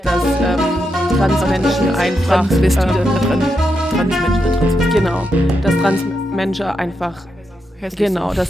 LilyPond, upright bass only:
\new Staff \with { instrumentName = "Upright bass" } { \clef bass \time 4/4 \key bes \minor \tempo 4 = 170 bes,,2 f,4 des,4 | bes,,2 f,4 des,4 | aes,,2 ees,4 ges,,4 | f,,2 bes,,4 des,4 |
bes,,1~ | bes,,1 | }